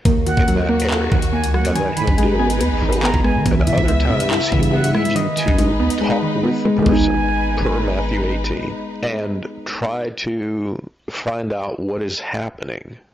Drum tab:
HH |x-x-x--x---x-x-x|x-x-x--xx--x----|x-x-x--x---x-x-x|x-x-x--x--------|
CP |--------x-------|------------x---|--------x-------|----------------|
SD |--------------r-|--------------r-|--------------r-|----------------|
FT |----------------|----------------|----------------|----------------|
BD |o--o------o-----|---o---------o--|o--o------o-----|---o------------|

HH |----------------|----------------|
CP |----------------|----------------|
SD |----------------|----------------|
FT |o---------------|----------------|
BD |o---------------|----------------|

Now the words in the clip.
in that area and let Him deal with it fully. And other times He may lead you to talk with the person per Matthew 18 and try to find out what is happening.